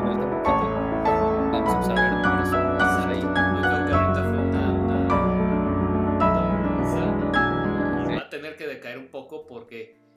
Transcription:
Already playing: E1 E2 B2 G#3 B3 E4 D5 B5 D6
0.02 G#3
0.18 B3
0.32 E4
0.45 A1 C#5 A5 C#6
0.62 A3
0.77 C#4
0.92 E4
1.05 E2 A4 E5 A5
1.21 A3
1.38 C#4
1.53 E4
1.66 B1 B4 F#5 B5
1.83 F#3
1.96 B3 G#5 G#6
2.11 D4
2.24 F#2 F#5 D6 F#6
2.39 F#3
2.52 B3 E5 E6
2.67 D4
2.79 F#2 F#5 D6 F#6
2.95 F#3
3.10 B3
3.23 D4
3.36 F#2 G#5 G#6
3.51 F#3
3.63 B3 F#5 F#6
3.79 D4
3.90 F#1 E5 C#6 E6
4.08 F#3
4.24 A#3
4.38 C#4
4.53 C#2
4.67 F#3
4.81 A#3
4.95 C#4
5.10 B1 D5 B5 D6
5.24 F#3
5.39 A3
5.52 D4
5.66 F#2
5.80 F#3
5.94 A3
6.07 D4
6.20 B1 E5 B5 E6
6.35 E3
6.50 G#3
6.64 D4
6.78 B2
6.92 E3
7.05 G#3
7.21 D4
7.34 B2 G#5 E6 G#6
7.51 E3
7.64 G#3
7.78 D4
7.92 B2
8.05 E3

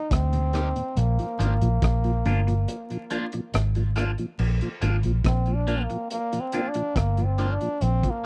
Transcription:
Already playing: D#4
0.11 D2 C4, kick, cross-stick, closed hi-hat
0.32 D#2 A#2, closed hi-hat
0.53 G3 A#3 D#4 G4, cross-stick, closed hi-hat
0.76 D#2 A#2, closed hi-hat
0.96 A#1 A#3, closed hi-hat
1.19 A#2 F3, closed hi-hat
1.39 G#1 F3 A#3 D4 F4, closed hi-hat
1.61 A#1 A#2 F3, closed hi-hat
1.82 A#1, kick, cross-stick, closed hi-hat
2.04 A#2 F3, closed hi-hat
2.25 G1 F3 A#3 D4 F4, closed hi-hat
2.47 A#2 F3, muted clean electric guitar stroke, closed hi-hat
2.68 closed hi-hat
2.90 A#2 F3, closed hi-hat
3.10 F3 A#3 D4 F4, closed hi-hat
3.32 A#2 F3, muted clean electric guitar stroke, closed hi-hat
3.54 G#1, cross-stick, closed hi-hat
3.75 A#2 F3, closed hi-hat
3.96 F3 A#3 D4 F4, cross-stick, closed hi-hat
4.18 A#2 F3, closed hi-hat
4.39 A#1, crash
4.61 A#2 F3, closed hi-hat
4.81 G#1 F3 A#3 D4 F4, closed hi-hat
5.03 A#1 A#2 F3, closed hi-hat
5.25 A#1 C4, kick, cross-stick, closed hi-hat
5.46 A#2 F3, closed hi-hat
5.55 D4
5.67 F3 A#3 D4 F4, closed hi-hat
5.82 A#3
5.90 A#2 F3, muted clean electric guitar stroke, closed hi-hat
6.10 A#3, closed hi-hat
6.32 A#2 F3, closed hi-hat
6.40 C4
6.52 F3 A#3 D4 F4, closed hi-hat
6.68 D4
6.74 A#2 F3, muted clean electric guitar stroke, closed hi-hat
6.96 G1 A#3, kick, cross-stick, closed hi-hat
7.17 A#2 F3, closed hi-hat
7.25 C4
7.38 F3 A#3 D4 F4, closed hi-hat
7.53 D4
7.61 A#2 F3, closed hi-hat
7.81 A#1 C4, closed hi-hat
8.03 A#2 F3, kick, closed hi-hat
8.10 A#3

